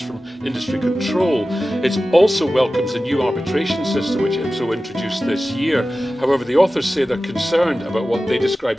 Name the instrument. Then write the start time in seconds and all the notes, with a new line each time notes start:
nylon-string guitar
Already playing: B2 E4
0.40 B2
0.55 D#4
0.68 D#3 C4
0.82 B3
0.95 G3 C4
1.08 D#4
1.20 E3 E4
1.34 F#3
1.47 G3
1.60 A3 D4
1.71 B3 E4
1.84 G3
1.96 F#3 F#4
2.21 G4
2.35 E3
2.47 D3 A4
2.60 C3
2.73 B2 B4
3.10 C3 A4
3.21 D3 G4
3.35 E3
3.47 F#3 F#4
3.70 E4
3.84 G3
3.94 A3 D4
4.07 B3
4.18 E3 G4
4.44 F#4
4.95 F#3 E4
5.21 A#3 C#4
5.49 A#2
5.74 B2 B3
6.02 C#3
6.29 D3
6.56 E3
6.83 F#3
7.10 G3
7.35 E3 E4
7.63 F#3
7.77 D4
7.89 G3 E4
8.14 A3 F#4
8.27 A4
8.40 G4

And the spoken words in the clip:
from industry control. It also welcomes the new arbitration system which IPSO introduced this year. However, the authors say they're concerned about what they describe